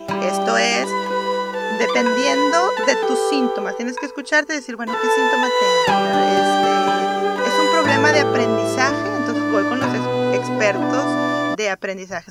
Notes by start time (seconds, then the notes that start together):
Already playing: E4 G4
0.08 G3 G4 G5, high woodblock
0.13 G4
0.19 G4
0.25 G4
0.34 G4
0.42 G4
0.49 G4
0.56 G4
0.64 G4
0.72 G4
0.84 B4 B5
1.08 B4 B5
1.57 A4 A5
1.81 B4 B5
1.89 D6
1.94 B4 B5
2.03 B4, high woodblock
2.13 B4
2.21 B4
2.27 B4
2.36 B4
2.41 B4
2.48 B4
2.54 B4
2.62 B4
2.77 A4 A5
2.83 B5
2.90 A5
3.02 G4 G5
3.97 high woodblock
4.87 B4 B5
4.93 A4 A5
5.42 B4 B5
5.87 G3 G4, high woodblock
5.91 G5
5.98 G4
6.05 G4
6.09 D4 G4
6.17 G4
6.23 G4
6.30 G4
6.37 G4
6.45 G4
6.54 G4
6.62 G4 A4
6.70 G4
6.78 G4
6.86 G4 D5, high woodblock
6.94 G4
6.99 G4
7.10 G4
7.17 G4
7.24 G4
7.37 B4 B5
7.45 D5
7.53 B4
7.84 A2 A4, high woodblock
7.89 A5
8.12 G4 G5
8.30 G4
8.37 E4 E5
8.86 D4 D5, high woodblock
8.95 E4
9.03 D4
9.35 D4 D5
9.79 B2 D5
9.84 B3 B4, high woodblock
9.91 B3
9.99 B3
10.05 B3
10.13 B3
10.21 B3
10.29 B3
10.34 B3
10.41 B3
10.48 B3
10.55 B3
10.63 B3
10.74 E4 E5
10.79 D4 D5, high woodblock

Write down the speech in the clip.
esto es dependiendo de tus síntomas. Tienes que escucharte y decir, bueno, ¿qué síntoma tengo? A ver, este, es un problema de aprendizaje, entonces voy con los ex- expertos de aprendizaje.